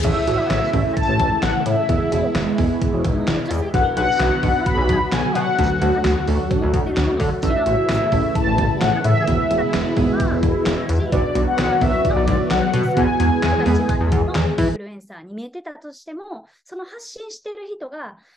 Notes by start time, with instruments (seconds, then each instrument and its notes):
0.04 analog synth bass A1, analog synth pad C#3 E3 A3 E4, synth keys C#4 E4 A4, analog polysynth E5, kick, closed hi-hat, crash
0.27 analog synth bass A1, synth keys C#4 E4 F#4, analog polysynth E5, closed hi-hat
0.50 analog synth bass A1, snare, clap, closed hi-hat
0.73 analog synth bass A1, synth keys C#4 E4 A4, kick, open hi-hat
0.96 analog polysynth A5, kick, closed hi-hat
1.08 analog synth bass A1
1.20 analog synth bass A1, kick, closed hi-hat
1.42 analog synth bass A1, analog polysynth F#5, snare, clap, closed hi-hat
1.65 analog synth bass A2, analog polysynth E5, closed hi-hat
1.89 analog synth bass E1, analog synth pad B2 G#3, synth keys B3 E4 G#4, kick, closed hi-hat
2.12 analog synth bass E1, synth keys B3 E4 G#4, closed hi-hat
2.35 analog synth bass E1, snare, clap, closed hi-hat
2.58 analog synth bass E1, synth keys B3 E4 G#4, kick, open hi-hat
2.81 kick, closed hi-hat
2.93 analog synth bass E1
3.04 analog synth bass E1, kick, closed hi-hat
3.27 analog synth bass E1, snare, clap, closed hi-hat
3.51 analog synth bass E2, closed hi-hat
3.74 analog synth bass B1, analog synth pad D3 F#3 B3 F#4, synth keys D4 F#4 B4, analog polysynth F#5, kick, closed hi-hat
3.97 analog synth bass B1, synth keys D4 F#4 B4, analog polysynth F#5, closed hi-hat
4.20 analog synth bass B1, snare, clap, closed hi-hat
4.43 analog synth bass B1, synth keys D4 F#4 B4, kick, open hi-hat
4.66 analog polysynth B5, kick, closed hi-hat
4.78 analog synth bass B1
4.89 analog synth bass B1, kick, closed hi-hat
5.12 analog synth bass B1, analog polysynth G#5, snare, clap, closed hi-hat
5.35 analog synth bass B2, analog polysynth F#5, closed hi-hat
5.58 analog synth bass D2, analog synth pad A3, synth keys D4 F#4 A4, kick, closed hi-hat
5.81 analog synth bass D2, synth keys D4 F#4 A4, closed hi-hat
6.04 analog synth bass D2, snare, clap, closed hi-hat
6.27 analog synth bass D2, synth keys D4 F#4 A4, open hi-hat
6.51 kick, closed hi-hat
6.62 analog synth bass D2
6.74 analog synth bass D2, kick, closed hi-hat
6.97 analog synth bass D2, snare, clap, closed hi-hat
7.20 analog synth bass D3, kick, open hi-hat
7.43 analog synth bass A1, analog synth pad C#3 E3 E4, synth keys C#4 E4 A4, analog polysynth E5, kick, closed hi-hat
7.66 analog synth bass A1, synth keys C#4 E4 F#4, analog polysynth E5, closed hi-hat
7.89 analog synth bass A1, snare, clap, closed hi-hat
8.12 analog synth bass A1, synth keys C#4 E4 A4, kick, open hi-hat
8.35 analog polysynth A5, kick, closed hi-hat
8.47 analog synth bass A1
8.58 analog synth bass A1, kick, closed hi-hat
8.81 analog synth bass A1, analog polysynth F#5, snare, clap, closed hi-hat
9.05 analog synth bass A2, analog polysynth E5, closed hi-hat
9.28 analog synth bass E1, analog synth pad B2 G#3 E4, synth keys B3 E4 G#4, kick, closed hi-hat
9.51 analog synth bass E1, synth keys B3 E4 G#4, closed hi-hat
9.74 analog synth bass E1, snare, clap, closed hi-hat
9.97 analog synth bass E1, synth keys B3 E4 G#4, kick, open hi-hat
10.20 kick, closed hi-hat
10.32 analog synth bass E1
10.43 analog synth bass E1, kick, closed hi-hat
10.66 analog synth bass E1, snare, clap, closed hi-hat
10.89 analog synth bass E2, closed hi-hat
11.12 analog synth bass B1, analog synth pad D3 F#3 B3 F#4, synth keys B3 D4 F#4, analog polysynth D5, kick, closed hi-hat
11.35 analog synth bass B1, synth keys B3 D4 F#4, analog polysynth D5, closed hi-hat
11.47 analog polysynth F#5
11.58 analog synth bass B1, snare, clap, closed hi-hat
11.81 analog synth bass B1, synth keys B3 D4 E4, analog polysynth E5, kick, open hi-hat
12.05 analog polysynth D5, kick, closed hi-hat
12.16 analog synth bass B1
12.28 analog synth bass B1, kick, closed hi-hat
12.50 analog synth bass B1, analog polysynth F#5, snare, clap, closed hi-hat
12.74 analog synth bass B2, closed hi-hat
12.97 analog synth bass E2, analog synth pad E3 G#3 G#4, synth keys B3 E4 G#4, analog polysynth G#5, kick, closed hi-hat
13.20 analog synth bass E2, synth keys B3 E4 G#4, closed hi-hat
13.43 analog synth bass E2, snare, clap, closed hi-hat
13.66 analog synth bass E2, synth keys B3 E4 G#4, open hi-hat
13.89 kick, closed hi-hat
14.01 analog synth bass E2
14.12 analog synth bass E2, kick, closed hi-hat
14.35 analog synth bass E2, snare, clap, closed hi-hat
14.58 analog synth bass E3, kick, open hi-hat